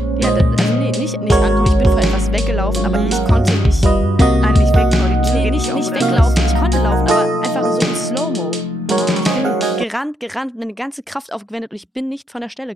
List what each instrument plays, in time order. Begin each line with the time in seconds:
Already playing: 808-style bass A#1, fm electric piano A#2 G#3 C5 C#5, ambient pad G#3 A#3 C#4
0.21 fm electric piano A#2 G#3 C5 D#5, closed hi-hat
0.40 808-style bass A#2, kick
0.58 snare, closed hi-hat
0.94 closed hi-hat
1.30 808-style bass G#1, ambient pad F#3 G#3, fm electric piano G#3 F#4 A#4 C#5, kick, closed hi-hat
1.66 808-style bass G#1, kick, closed hi-hat
1.84 fm electric piano G#3 F#4 A#4 C#5, kick
2.02 snare, closed hi-hat
2.38 closed hi-hat
2.75 fm electric piano F4 C#5, closed hi-hat
2.94 fm electric piano G#4 F5
3.11 fm electric piano A#4 F#5, closed hi-hat
3.29 808-style bass G2, fm electric piano F#4 D#5, kick
3.47 ambient pad F3 G3 B3, snare, closed hi-hat
3.65 808-style bass G1, kick
3.83 fm electric piano G3 F4 B4 D#5, kick, closed hi-hat
4.01 808-style bass G2
4.19 808-style bass C2, fm electric piano C3 A#3 F#4 D#5, ambient pad C3 F#3 A#3 D#4, kick, closed hi-hat
4.55 808-style bass C2, kick, closed hi-hat
4.73 808-style bass C2, fm electric piano C3 A#3 F#4 F#5, kick
4.91 snare, closed hi-hat
5.27 closed hi-hat
5.64 closed hi-hat
6.00 fm electric piano C3 A#3 F#4 F5, closed hi-hat
6.18 808-style bass C2, kick
6.36 snare, closed hi-hat
6.55 fm electric piano A#5
6.72 fm electric piano C5 G#5, closed hi-hat
6.92 fm electric piano A#4 F#5
7.08 ambient pad F3 A3, fm electric piano F4 A4 D#5, closed hi-hat
7.45 closed hi-hat
7.63 fm electric piano F4 A4 D#5
7.80 snare, closed hi-hat
8.17 closed hi-hat
8.35 closed hi-hat
8.53 ambient pad F#3 G#3 C#4, closed hi-hat
8.89 fm electric piano G#3 F#4 A#4 C#5, closed hi-hat
8.98 closed hi-hat
9.07 snare, closed hi-hat
9.16 closed hi-hat
9.25 fm electric piano C5 D#5 G#5, snare, closed hi-hat
9.45 fm electric piano G#4 F5 F#5
9.61 fm electric piano F#4 D#5 G#5, open hi-hat
9.81 fm electric piano F4 C#5